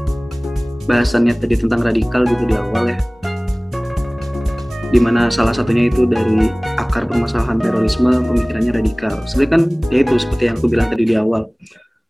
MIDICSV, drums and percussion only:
0, 0, Header, 1, 2, 480
1, 0, Start_track
1, 0, Tempo, 487805
1, 73, Time_signature, 4, 2, 24, 8
1, 10782, End_track
2, 0, Start_track
2, 0, Title_t, "Drums"
2, 67, Note_on_c, 9, 42, 68
2, 69, Note_on_c, 9, 36, 105
2, 78, Note_on_c, 9, 82, 84
2, 165, Note_off_c, 9, 42, 0
2, 167, Note_off_c, 9, 36, 0
2, 177, Note_off_c, 9, 82, 0
2, 306, Note_on_c, 9, 37, 83
2, 306, Note_on_c, 9, 42, 82
2, 312, Note_on_c, 9, 82, 59
2, 404, Note_off_c, 9, 37, 0
2, 404, Note_off_c, 9, 42, 0
2, 410, Note_off_c, 9, 82, 0
2, 427, Note_on_c, 9, 42, 63
2, 525, Note_off_c, 9, 42, 0
2, 549, Note_on_c, 9, 36, 86
2, 550, Note_on_c, 9, 42, 66
2, 553, Note_on_c, 9, 82, 82
2, 647, Note_off_c, 9, 36, 0
2, 648, Note_off_c, 9, 42, 0
2, 652, Note_off_c, 9, 82, 0
2, 677, Note_on_c, 9, 82, 26
2, 775, Note_off_c, 9, 82, 0
2, 789, Note_on_c, 9, 42, 86
2, 799, Note_on_c, 9, 82, 68
2, 887, Note_off_c, 9, 42, 0
2, 898, Note_off_c, 9, 82, 0
2, 913, Note_on_c, 9, 42, 63
2, 1011, Note_off_c, 9, 42, 0
2, 1027, Note_on_c, 9, 42, 62
2, 1029, Note_on_c, 9, 36, 110
2, 1044, Note_on_c, 9, 82, 89
2, 1125, Note_off_c, 9, 42, 0
2, 1127, Note_off_c, 9, 36, 0
2, 1142, Note_off_c, 9, 82, 0
2, 1273, Note_on_c, 9, 37, 82
2, 1273, Note_on_c, 9, 42, 77
2, 1282, Note_on_c, 9, 82, 63
2, 1371, Note_off_c, 9, 37, 0
2, 1371, Note_off_c, 9, 42, 0
2, 1380, Note_off_c, 9, 82, 0
2, 1391, Note_on_c, 9, 42, 63
2, 1489, Note_off_c, 9, 42, 0
2, 1503, Note_on_c, 9, 42, 63
2, 1506, Note_on_c, 9, 36, 92
2, 1520, Note_on_c, 9, 82, 84
2, 1602, Note_off_c, 9, 42, 0
2, 1605, Note_off_c, 9, 36, 0
2, 1618, Note_off_c, 9, 82, 0
2, 1744, Note_on_c, 9, 42, 81
2, 1756, Note_on_c, 9, 82, 69
2, 1842, Note_off_c, 9, 42, 0
2, 1854, Note_off_c, 9, 82, 0
2, 1869, Note_on_c, 9, 42, 58
2, 1967, Note_off_c, 9, 42, 0
2, 1985, Note_on_c, 9, 36, 110
2, 1986, Note_on_c, 9, 42, 60
2, 1990, Note_on_c, 9, 82, 84
2, 2084, Note_off_c, 9, 36, 0
2, 2084, Note_off_c, 9, 42, 0
2, 2088, Note_off_c, 9, 82, 0
2, 2223, Note_on_c, 9, 37, 77
2, 2223, Note_on_c, 9, 42, 75
2, 2237, Note_on_c, 9, 82, 65
2, 2321, Note_off_c, 9, 37, 0
2, 2321, Note_off_c, 9, 42, 0
2, 2336, Note_off_c, 9, 82, 0
2, 2343, Note_on_c, 9, 42, 57
2, 2441, Note_off_c, 9, 42, 0
2, 2464, Note_on_c, 9, 36, 92
2, 2468, Note_on_c, 9, 42, 63
2, 2472, Note_on_c, 9, 82, 96
2, 2562, Note_off_c, 9, 36, 0
2, 2566, Note_off_c, 9, 42, 0
2, 2571, Note_off_c, 9, 82, 0
2, 2598, Note_on_c, 9, 82, 29
2, 2696, Note_off_c, 9, 82, 0
2, 2703, Note_on_c, 9, 42, 83
2, 2717, Note_on_c, 9, 82, 67
2, 2802, Note_off_c, 9, 42, 0
2, 2815, Note_off_c, 9, 82, 0
2, 2823, Note_on_c, 9, 42, 60
2, 2921, Note_off_c, 9, 42, 0
2, 2943, Note_on_c, 9, 36, 110
2, 2944, Note_on_c, 9, 42, 64
2, 2954, Note_on_c, 9, 82, 86
2, 3042, Note_off_c, 9, 36, 0
2, 3042, Note_off_c, 9, 42, 0
2, 3052, Note_off_c, 9, 82, 0
2, 3181, Note_on_c, 9, 37, 85
2, 3181, Note_on_c, 9, 42, 83
2, 3183, Note_on_c, 9, 82, 67
2, 3280, Note_off_c, 9, 37, 0
2, 3280, Note_off_c, 9, 42, 0
2, 3282, Note_off_c, 9, 82, 0
2, 3309, Note_on_c, 9, 42, 60
2, 3407, Note_off_c, 9, 42, 0
2, 3421, Note_on_c, 9, 42, 66
2, 3423, Note_on_c, 9, 36, 89
2, 3425, Note_on_c, 9, 82, 92
2, 3520, Note_off_c, 9, 42, 0
2, 3522, Note_off_c, 9, 36, 0
2, 3524, Note_off_c, 9, 82, 0
2, 3661, Note_on_c, 9, 82, 67
2, 3664, Note_on_c, 9, 42, 90
2, 3759, Note_off_c, 9, 82, 0
2, 3762, Note_off_c, 9, 42, 0
2, 3786, Note_on_c, 9, 42, 64
2, 3884, Note_off_c, 9, 42, 0
2, 3905, Note_on_c, 9, 36, 106
2, 3906, Note_on_c, 9, 42, 67
2, 3908, Note_on_c, 9, 82, 91
2, 4003, Note_off_c, 9, 36, 0
2, 4004, Note_off_c, 9, 42, 0
2, 4007, Note_off_c, 9, 82, 0
2, 4029, Note_on_c, 9, 82, 26
2, 4127, Note_off_c, 9, 82, 0
2, 4149, Note_on_c, 9, 37, 77
2, 4149, Note_on_c, 9, 42, 80
2, 4247, Note_off_c, 9, 37, 0
2, 4247, Note_off_c, 9, 42, 0
2, 4269, Note_on_c, 9, 82, 26
2, 4270, Note_on_c, 9, 42, 60
2, 4367, Note_off_c, 9, 82, 0
2, 4368, Note_off_c, 9, 42, 0
2, 4385, Note_on_c, 9, 82, 102
2, 4387, Note_on_c, 9, 36, 93
2, 4389, Note_on_c, 9, 42, 73
2, 4483, Note_off_c, 9, 82, 0
2, 4485, Note_off_c, 9, 36, 0
2, 4488, Note_off_c, 9, 42, 0
2, 4509, Note_on_c, 9, 37, 85
2, 4512, Note_on_c, 9, 82, 28
2, 4607, Note_off_c, 9, 37, 0
2, 4611, Note_off_c, 9, 82, 0
2, 4626, Note_on_c, 9, 42, 91
2, 4633, Note_on_c, 9, 82, 74
2, 4724, Note_off_c, 9, 42, 0
2, 4731, Note_off_c, 9, 82, 0
2, 4751, Note_on_c, 9, 42, 61
2, 4849, Note_off_c, 9, 42, 0
2, 4868, Note_on_c, 9, 36, 113
2, 4869, Note_on_c, 9, 38, 62
2, 4872, Note_on_c, 9, 82, 102
2, 4966, Note_off_c, 9, 36, 0
2, 4968, Note_off_c, 9, 38, 0
2, 4970, Note_off_c, 9, 82, 0
2, 5107, Note_on_c, 9, 48, 71
2, 5117, Note_on_c, 9, 82, 69
2, 5205, Note_off_c, 9, 48, 0
2, 5216, Note_off_c, 9, 82, 0
2, 5246, Note_on_c, 9, 82, 30
2, 5344, Note_on_c, 9, 47, 88
2, 5345, Note_off_c, 9, 82, 0
2, 5346, Note_on_c, 9, 36, 87
2, 5371, Note_on_c, 9, 82, 98
2, 5442, Note_off_c, 9, 47, 0
2, 5444, Note_off_c, 9, 36, 0
2, 5463, Note_on_c, 9, 45, 82
2, 5469, Note_off_c, 9, 82, 0
2, 5486, Note_on_c, 9, 82, 28
2, 5561, Note_off_c, 9, 45, 0
2, 5579, Note_on_c, 9, 43, 89
2, 5584, Note_off_c, 9, 82, 0
2, 5606, Note_on_c, 9, 82, 74
2, 5677, Note_off_c, 9, 43, 0
2, 5698, Note_on_c, 9, 43, 83
2, 5704, Note_off_c, 9, 82, 0
2, 5730, Note_on_c, 9, 82, 28
2, 5796, Note_off_c, 9, 43, 0
2, 5817, Note_on_c, 9, 42, 61
2, 5823, Note_on_c, 9, 36, 100
2, 5829, Note_off_c, 9, 82, 0
2, 5855, Note_on_c, 9, 82, 94
2, 5916, Note_off_c, 9, 42, 0
2, 5921, Note_off_c, 9, 36, 0
2, 5954, Note_off_c, 9, 82, 0
2, 6058, Note_on_c, 9, 37, 77
2, 6058, Note_on_c, 9, 42, 69
2, 6087, Note_on_c, 9, 82, 67
2, 6156, Note_off_c, 9, 37, 0
2, 6156, Note_off_c, 9, 42, 0
2, 6181, Note_on_c, 9, 42, 58
2, 6186, Note_off_c, 9, 82, 0
2, 6280, Note_off_c, 9, 42, 0
2, 6298, Note_on_c, 9, 42, 64
2, 6304, Note_on_c, 9, 36, 96
2, 6326, Note_on_c, 9, 82, 102
2, 6396, Note_off_c, 9, 42, 0
2, 6402, Note_off_c, 9, 36, 0
2, 6424, Note_off_c, 9, 82, 0
2, 6447, Note_on_c, 9, 82, 31
2, 6537, Note_on_c, 9, 42, 83
2, 6546, Note_off_c, 9, 82, 0
2, 6562, Note_on_c, 9, 82, 81
2, 6635, Note_off_c, 9, 42, 0
2, 6661, Note_off_c, 9, 82, 0
2, 6663, Note_on_c, 9, 42, 60
2, 6761, Note_off_c, 9, 42, 0
2, 6783, Note_on_c, 9, 42, 60
2, 6784, Note_on_c, 9, 36, 114
2, 6801, Note_on_c, 9, 82, 100
2, 6881, Note_off_c, 9, 42, 0
2, 6883, Note_off_c, 9, 36, 0
2, 6899, Note_off_c, 9, 82, 0
2, 7021, Note_on_c, 9, 37, 86
2, 7021, Note_on_c, 9, 42, 77
2, 7036, Note_on_c, 9, 82, 73
2, 7119, Note_off_c, 9, 37, 0
2, 7119, Note_off_c, 9, 42, 0
2, 7134, Note_off_c, 9, 82, 0
2, 7143, Note_on_c, 9, 42, 62
2, 7242, Note_off_c, 9, 42, 0
2, 7266, Note_on_c, 9, 36, 82
2, 7267, Note_on_c, 9, 42, 60
2, 7277, Note_on_c, 9, 82, 92
2, 7364, Note_off_c, 9, 36, 0
2, 7365, Note_off_c, 9, 42, 0
2, 7375, Note_off_c, 9, 82, 0
2, 7508, Note_on_c, 9, 42, 88
2, 7515, Note_on_c, 9, 82, 75
2, 7606, Note_off_c, 9, 42, 0
2, 7614, Note_off_c, 9, 82, 0
2, 7632, Note_on_c, 9, 42, 62
2, 7730, Note_off_c, 9, 42, 0
2, 7748, Note_on_c, 9, 36, 106
2, 7748, Note_on_c, 9, 42, 60
2, 7756, Note_on_c, 9, 82, 90
2, 7846, Note_off_c, 9, 36, 0
2, 7847, Note_off_c, 9, 42, 0
2, 7854, Note_off_c, 9, 82, 0
2, 7989, Note_on_c, 9, 37, 84
2, 7989, Note_on_c, 9, 42, 81
2, 7999, Note_on_c, 9, 82, 64
2, 8087, Note_off_c, 9, 37, 0
2, 8087, Note_off_c, 9, 42, 0
2, 8098, Note_off_c, 9, 82, 0
2, 8108, Note_on_c, 9, 42, 59
2, 8206, Note_off_c, 9, 42, 0
2, 8230, Note_on_c, 9, 36, 93
2, 8230, Note_on_c, 9, 42, 63
2, 8232, Note_on_c, 9, 82, 95
2, 8328, Note_off_c, 9, 36, 0
2, 8328, Note_off_c, 9, 42, 0
2, 8330, Note_off_c, 9, 82, 0
2, 8357, Note_on_c, 9, 82, 26
2, 8456, Note_off_c, 9, 82, 0
2, 8473, Note_on_c, 9, 42, 90
2, 8474, Note_on_c, 9, 82, 73
2, 8571, Note_off_c, 9, 42, 0
2, 8573, Note_off_c, 9, 82, 0
2, 8597, Note_on_c, 9, 42, 64
2, 8696, Note_off_c, 9, 42, 0
2, 8713, Note_on_c, 9, 36, 110
2, 8715, Note_on_c, 9, 82, 90
2, 8717, Note_on_c, 9, 42, 64
2, 8811, Note_off_c, 9, 36, 0
2, 8813, Note_off_c, 9, 82, 0
2, 8815, Note_off_c, 9, 42, 0
2, 8951, Note_on_c, 9, 82, 72
2, 8954, Note_on_c, 9, 37, 80
2, 8954, Note_on_c, 9, 42, 88
2, 9049, Note_off_c, 9, 82, 0
2, 9053, Note_off_c, 9, 37, 0
2, 9053, Note_off_c, 9, 42, 0
2, 9071, Note_on_c, 9, 42, 67
2, 9169, Note_off_c, 9, 42, 0
2, 9188, Note_on_c, 9, 42, 68
2, 9190, Note_on_c, 9, 36, 88
2, 9195, Note_on_c, 9, 82, 92
2, 9287, Note_off_c, 9, 42, 0
2, 9288, Note_off_c, 9, 36, 0
2, 9294, Note_off_c, 9, 82, 0
2, 9426, Note_on_c, 9, 42, 87
2, 9439, Note_on_c, 9, 82, 71
2, 9524, Note_off_c, 9, 42, 0
2, 9537, Note_off_c, 9, 82, 0
2, 9548, Note_on_c, 9, 42, 61
2, 9646, Note_off_c, 9, 42, 0
2, 9665, Note_on_c, 9, 42, 62
2, 9669, Note_on_c, 9, 36, 104
2, 9672, Note_on_c, 9, 82, 91
2, 9763, Note_off_c, 9, 42, 0
2, 9767, Note_off_c, 9, 36, 0
2, 9770, Note_off_c, 9, 82, 0
2, 9909, Note_on_c, 9, 37, 80
2, 9909, Note_on_c, 9, 42, 77
2, 9912, Note_on_c, 9, 82, 65
2, 10007, Note_off_c, 9, 37, 0
2, 10007, Note_off_c, 9, 42, 0
2, 10011, Note_off_c, 9, 82, 0
2, 10026, Note_on_c, 9, 42, 59
2, 10124, Note_off_c, 9, 42, 0
2, 10145, Note_on_c, 9, 42, 61
2, 10149, Note_on_c, 9, 36, 94
2, 10155, Note_on_c, 9, 82, 95
2, 10244, Note_off_c, 9, 42, 0
2, 10248, Note_off_c, 9, 36, 0
2, 10253, Note_off_c, 9, 82, 0
2, 10284, Note_on_c, 9, 82, 28
2, 10382, Note_off_c, 9, 82, 0
2, 10388, Note_on_c, 9, 42, 88
2, 10399, Note_on_c, 9, 82, 76
2, 10486, Note_off_c, 9, 42, 0
2, 10498, Note_off_c, 9, 82, 0
2, 10506, Note_on_c, 9, 42, 60
2, 10605, Note_off_c, 9, 42, 0
2, 10626, Note_on_c, 9, 42, 60
2, 10630, Note_on_c, 9, 36, 109
2, 10633, Note_on_c, 9, 82, 90
2, 10725, Note_off_c, 9, 42, 0
2, 10728, Note_off_c, 9, 36, 0
2, 10731, Note_off_c, 9, 82, 0
2, 10782, End_track
0, 0, End_of_file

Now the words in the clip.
bahasannya tadi tentang radikal gitu di awal ya di mana salah satunya itu dari akar permasalahan terorisme pemikirannya radikal. Sebenarnya kan ya itu seperti yang aku bilang tadi di awal.